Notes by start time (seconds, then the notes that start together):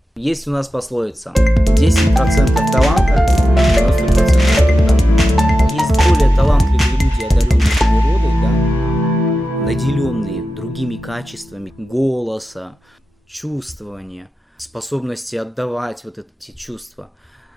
1.35 A1 C3 E3 A3 E4 C5, kick, closed hi-hat
1.47 claves
1.57 A3, kick
1.67 G1 A3, closed hi-hat
1.77 E2 A4, closed hi-hat
1.87 A3, kick
1.97 A3, clap
2.07 A1 A3, kick
2.16 G5, closed hi-hat
2.27 A3, kick, claves
2.30 claves
2.32 claves
2.35 G1 A3, closed hi-hat, claves
2.37 claves
2.47 A4, kick, closed hi-hat
2.56 A3 A5, closed hi-hat
2.67 A3, closed hi-hat
2.73 closed hi-hat
2.77 A1 A3, kick, claves
2.82 clap
2.96 F1 F3 A3 F4 G5, kick, closed hi-hat
3.08 A3, claves
3.16 A4 F5, kick
3.28 C2 A3, closed hi-hat
3.30 closed hi-hat
3.33 closed hi-hat
3.35 closed hi-hat
3.38 C2 A3, kick, closed hi-hat
3.43 closed hi-hat
3.48 A3
3.57 E5, clap
3.63 clap
3.68 F1 A3, kick, clap
3.73 D5, clap
3.78 A3, closed hi-hat, claves
3.88 A4, kick
3.98 A3, closed hi-hat, claves
4.08 F1 A3, kick, closed hi-hat
4.12 closed hi-hat
4.15 C5, closed hi-hat
4.18 A3, closed hi-hat
4.29 C2, kick, closed hi-hat, claves
4.33 closed hi-hat
4.39 A3, clap
4.41 clap
4.43 clap
4.46 clap
4.49 A3, clap, closed hi-hat, claves
4.51 clap
4.54 clap
4.56 D2 D3 F#3 A3 E4 A4 D5, kick, clap, closed hi-hat
4.69 A3, claves
4.79 A3, kick
4.89 C2 A3, closed hi-hat
4.99 A1, kick, closed hi-hat
5.09 A3
5.19 A3, kick, clap
5.29 D2 A4, closed hi-hat
5.38 A3 A5, closed hi-hat
5.49 A3, kick, claves
5.59 C2 A3, closed hi-hat, claves
5.69 closed hi-hat
5.78 A3 A#5, closed hi-hat
5.90 A3, kick
5.94 closed hi-hat
5.99 D2 A4 A5, clap
6.02 clap
6.05 clap
6.07 A3, kick, clap
6.15 closed hi-hat
6.20 F#1, closed hi-hat
6.40 kick
6.42 kick
6.45 kick
6.48 E1, kick
6.60 C#2, kick, closed hi-hat
6.80 kick, clap
6.90 F#1
7.00 kick, closed hi-hat, claves
7.20 closed hi-hat, claves
7.30 F#1, kick, closed hi-hat
7.41 closed hi-hat
7.51 C#2, kick, closed hi-hat, claves
7.61 clap
7.66 kick, clap, closed hi-hat
7.71 clap, closed hi-hat, claves
7.74 clap, closed hi-hat
7.78 A1 C3 E3 A3 E4 A5, snare, clap, closed hi-hat